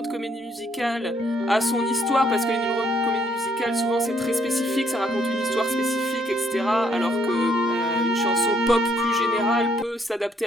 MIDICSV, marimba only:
0, 0, Header, 1, 2, 480
1, 0, Start_track
1, 0, Tempo, 409277
1, 1403, Time_signature, 7, 2, 24, 8
1, 11519, End_track
2, 0, Start_track
2, 0, Title_t, "Marimba"
2, 0, Program_c, 0, 12
2, 0, Note_on_c, 0, 62, 56
2, 207, Note_off_c, 0, 62, 0
2, 677, Note_on_c, 0, 68, 56
2, 803, Note_off_c, 0, 68, 0
2, 919, Note_on_c, 0, 58, 55
2, 1044, Note_off_c, 0, 58, 0
2, 1167, Note_on_c, 0, 70, 51
2, 1291, Note_off_c, 0, 70, 0
2, 1403, Note_on_c, 0, 58, 72
2, 1527, Note_off_c, 0, 58, 0
2, 1641, Note_on_c, 0, 67, 58
2, 1766, Note_off_c, 0, 67, 0
2, 1881, Note_on_c, 0, 58, 71
2, 2006, Note_off_c, 0, 58, 0
2, 2116, Note_on_c, 0, 67, 66
2, 2367, Note_off_c, 0, 67, 0
2, 2613, Note_on_c, 0, 58, 65
2, 2860, Note_off_c, 0, 58, 0
2, 3093, Note_on_c, 0, 67, 64
2, 3215, Note_off_c, 0, 67, 0
2, 3330, Note_on_c, 0, 58, 60
2, 3578, Note_off_c, 0, 58, 0
2, 4047, Note_on_c, 0, 67, 58
2, 4171, Note_off_c, 0, 67, 0
2, 4289, Note_on_c, 0, 58, 69
2, 4412, Note_off_c, 0, 58, 0
2, 4522, Note_on_c, 0, 70, 66
2, 4647, Note_off_c, 0, 70, 0
2, 4762, Note_on_c, 0, 60, 68
2, 4887, Note_off_c, 0, 60, 0
2, 4997, Note_on_c, 0, 70, 69
2, 5123, Note_off_c, 0, 70, 0
2, 5236, Note_on_c, 0, 60, 70
2, 5363, Note_off_c, 0, 60, 0
2, 5481, Note_on_c, 0, 67, 62
2, 5731, Note_off_c, 0, 67, 0
2, 5964, Note_on_c, 0, 58, 70
2, 6212, Note_off_c, 0, 58, 0
2, 6442, Note_on_c, 0, 67, 65
2, 6567, Note_off_c, 0, 67, 0
2, 6683, Note_on_c, 0, 60, 72
2, 6932, Note_off_c, 0, 60, 0
2, 7404, Note_on_c, 0, 67, 72
2, 7529, Note_off_c, 0, 67, 0
2, 7648, Note_on_c, 0, 58, 65
2, 7771, Note_off_c, 0, 58, 0
2, 7875, Note_on_c, 0, 70, 71
2, 8002, Note_off_c, 0, 70, 0
2, 8119, Note_on_c, 0, 58, 70
2, 8244, Note_off_c, 0, 58, 0
2, 8355, Note_on_c, 0, 68, 73
2, 8482, Note_off_c, 0, 68, 0
2, 8599, Note_on_c, 0, 58, 74
2, 8724, Note_off_c, 0, 58, 0
2, 8843, Note_on_c, 0, 65, 72
2, 9091, Note_off_c, 0, 65, 0
2, 9326, Note_on_c, 0, 58, 76
2, 9574, Note_off_c, 0, 58, 0
2, 9808, Note_on_c, 0, 65, 66
2, 9931, Note_off_c, 0, 65, 0
2, 10053, Note_on_c, 0, 58, 71
2, 10299, Note_off_c, 0, 58, 0
2, 10773, Note_on_c, 0, 65, 59
2, 10895, Note_off_c, 0, 65, 0
2, 11003, Note_on_c, 0, 58, 67
2, 11127, Note_off_c, 0, 58, 0
2, 11256, Note_on_c, 0, 70, 62
2, 11377, Note_off_c, 0, 70, 0
2, 11519, End_track
0, 0, End_of_file